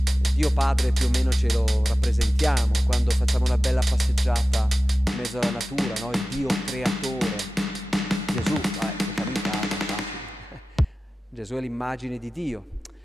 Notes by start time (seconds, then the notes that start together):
Already playing: C2
0.07 closed hi-hat
0.25 closed hi-hat
0.43 closed hi-hat
0.61 closed hi-hat
0.78 closed hi-hat
0.96 closed hi-hat
1.01 closed hi-hat
1.14 closed hi-hat
1.32 closed hi-hat
1.50 closed hi-hat
1.68 closed hi-hat
1.86 closed hi-hat
2.03 closed hi-hat
2.21 closed hi-hat
2.39 closed hi-hat
2.44 closed hi-hat
2.57 closed hi-hat
2.75 closed hi-hat
2.93 closed hi-hat
3.10 closed hi-hat
3.28 closed hi-hat
3.46 closed hi-hat
3.64 closed hi-hat
3.82 closed hi-hat
3.87 closed hi-hat
4.00 closed hi-hat
4.18 closed hi-hat
4.36 closed hi-hat
4.53 closed hi-hat
4.71 closed hi-hat
4.89 closed hi-hat
5.07 kick, snare, closed hi-hat
5.25 closed hi-hat
5.43 kick, snare, closed hi-hat
5.61 closed hi-hat
5.78 kick, snare, closed hi-hat
5.96 closed hi-hat
6.14 kick, snare, closed hi-hat
6.32 closed hi-hat
6.50 kick, snare, closed hi-hat
6.68 closed hi-hat
6.86 kick, snare, closed hi-hat
7.04 closed hi-hat
7.21 kick, snare, closed hi-hat
7.39 closed hi-hat
7.57 kick, snare, closed hi-hat
7.75 closed hi-hat
7.93 kick, snare, closed hi-hat
8.11 snare, open hi-hat
8.29 kick, snare, closed hi-hat
8.38 mid tom
8.46 snare, closed hi-hat
8.56 mid tom, open hi-hat
8.64 kick, snare, closed hi-hat
8.74 open hi-hat
8.82 snare, closed hi-hat
9.00 kick, snare, closed hi-hat
9.18 snare
9.27 mid tom
9.36 kick, snare, closed hi-hat
9.45 snare
9.53 snare, open hi-hat
9.63 snare
9.71 kick, snare, closed hi-hat
9.81 snare, mid tom
9.89 snare, closed hi-hat
9.99 snare, mid tom, open hi-hat
10.79 D2, kick